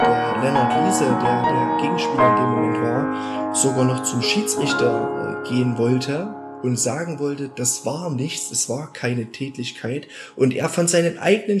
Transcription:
upright piano
0.00 D#2 A#4 F#5
0.38 A#2
0.55 G#5
0.71 F#5
0.75 D#3
1.10 F#3
1.25 G#5
1.44 D#3 A#5
1.81 A#3
2.18 G#2 D#5 C6
2.56 D#3
2.95 C4
3.36 D#4
3.78 C4
4.23 G#4
4.57 C#2
4.62 G#2
4.67 C#4 F6
4.73 F4
4.79 G#4
4.84 F5

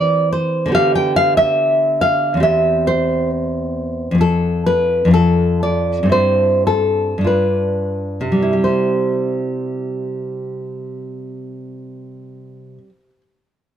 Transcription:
nylon-string guitar
Already playing: E3 C4 G4 D5
0.33 C5
0.66 D3 B3
0.72 G4 F5
0.95 G5
1.16 F5
1.37 E5
2.01 F5
2.34 E2 C4
2.40 G4 E5
2.87 C5
4.11 F2 C4
4.18 F4 A4
4.66 B4
5.05 F2 D4
5.11 F4 A4
5.63 D5
6.03 G2 C4
6.09 E4 C5
6.67 A4
7.18 G2 D4
7.24 F4 B4
8.21 C3
8.32 G3
8.42 E4
8.53 G4
8.64 C5

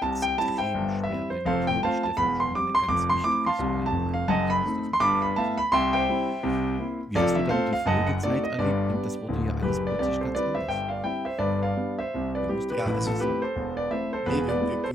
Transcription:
grand piano
0.02 C2 C3 A5
0.22 G5
0.37 G3 C4 E4 A5
0.58 C5 E5 G5
0.74 G1 G2
1.03 E5
1.10 G3 C4 E4
1.30 C5
1.45 F1 F2 A4 C5 F5
1.67 G5
1.83 A3 C4 F4 C5 F5 A5
2.03 A5
2.17 E1 E2 B5
2.40 C6
2.55 G3 C4 G4 D6
2.75 C6
2.88 F1 F2 D6
3.10 C6
3.24 A3 C4 E4 D6
3.46 F5 A5 C6
3.59 C2 C3
3.86 A5
3.92 F1 F2
4.14 F5
4.28 F#1 F#2 D#5 F#5 A5
4.50 B5
4.66 A3 C4 D#4
4.93 C6
5.00 G1 G2 A5 B5 D6
5.22 B5
5.36 A3 B3 E4 E5 F5 A5
5.57 B5
5.72 C2 C3 E5 G5 C6
5.93 C5 E5 G5
6.09 G3 C4 E4
6.43 C2 C3
6.78 A#3 C4 E4
7.15 F1 F2 F4 A4 D5
7.35 E5
7.49 A3 C4 F4 A4 C5 F5
7.73 F5
7.86 F#1 F#2 D#5 F#5 A5
8.06 F#5
8.22 A3 C4 D#4 F#4 A4 D5
8.44 D#5
8.58 G1 G2 G4 B4 D5
8.93 G3 B3 D4
9.28 D1 D2
9.62 F#1 F#2 G4 B4
9.87 B4 D5
9.99 C2 C3 G4 D5
10.21 A4 C5
10.35 G3 C4 E4 B4 D5
10.55 C5 E5
10.68 G1 G2 E5 G5
10.89 D5 F5
11.04 G3 C4 E4 E5 G5
11.25 C5 E5
11.38 G1 G2 B4 D5
11.63 D5 F5
11.77 G3 B3 D4
11.99 C5 E5
12.14 C2 C3
12.35 B4 D5
12.49 G3 C4 E4 G4
12.70 G4 B4
12.86 A1 A2 E4 B4
13.07 F4 A4
13.20 A3 C4 E4 G4 B4
13.42 A4 C5
13.56 E1 E2
13.77 B4 D5
13.90 A3 C4 E4 C5 E5
14.13 A4 C5
14.26 E1 E2 G#4 B4
14.49 B4 D5
14.61 G#3 B3 E4
14.84 A4 C5

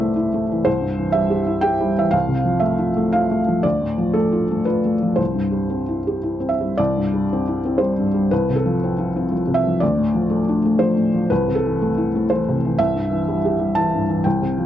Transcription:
felt piano
Already playing: C2 C3 E3 E4 B4 C5 D5 E5
0.00 A3
0.16 E4
0.34 A3
0.52 E3
0.65 C2 C5
0.81 G2
0.98 E3
1.12 G3 E5
1.30 G4
1.46 E4
1.61 G4 G5
1.81 G3
1.98 E3 E5
2.11 C2 F5
2.29 C3
2.45 F3
2.60 A3 E5
2.79 F4
2.97 A3
3.13 F4 F5
3.31 A3
3.48 F3
3.63 D2 D5
3.82 A2
3.98 F3
4.13 A3 A4
4.33 F4
4.51 A3
4.65 F4 B4
4.85 A3
5.02 F3
5.16 C2 C5
5.35 G2
5.52 G3
5.70 C4
5.89 E4
6.07 G4
6.23 E4
6.40 C4
6.49 E5
6.61 G3
6.78 C2 D5
6.97 G2
7.14 G3
7.33 C4
7.48 E4
7.65 C4
7.78 G3 C5
7.98 G2
8.14 G3
8.31 C2 B4
8.50 C3
8.56 A4
8.66 F3
8.84 C4
8.98 F4
9.16 C4
9.32 F3
9.47 C3
9.54 E5
9.67 F3
9.80 D2 D5
9.98 A2
10.14 F3
10.30 A3
10.49 D4
10.65 A3
10.79 F3 C5
10.98 A2
11.14 F3
11.30 C2 B4
11.48 C3
11.55 A4
11.66 E3
11.82 A3
11.98 E4
12.15 A3
12.30 E3 C5
12.49 C3
12.65 E3
12.79 C2 E5
12.95 G2
13.11 E3
13.28 G3
13.45 G4
13.59 G3
13.75 E3 A5
13.95 G2
14.09 E3
14.24 C2 G5
14.42 C3
14.58 F3

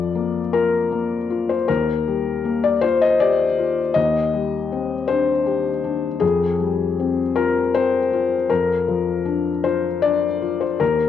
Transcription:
felt piano
Already playing: F2 F3 D5
0.15 A#3
0.53 F4 A#4
0.92 A#3
1.30 F4
1.49 C5
1.68 D#2 A#4
2.07 G3
2.45 A#3
2.64 D5
2.81 F4 C5
3.01 D#5
3.20 G4 D5
3.59 F4
3.94 D#2 D#5
4.34 G3
4.72 C4
5.08 D4 C5
5.46 G4
5.84 D4
6.20 F2 G#4
6.60 G3
6.99 C4
7.36 F4 A#4
7.75 C4 C5
8.13 F4
8.50 F2 A#4
8.88 F3
9.26 D4
9.64 F4 C5
10.02 D4 D5
10.42 F4
10.61 C5
10.80 D#2 A#4

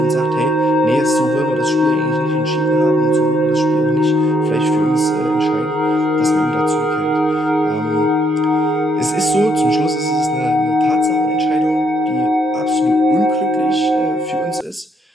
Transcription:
ambient pad
Already playing: D#3 D#4 F#4 C5 A#5
3.88 G#4
3.95 A#4
3.99 F#5
10.83 C5
11.82 F#4

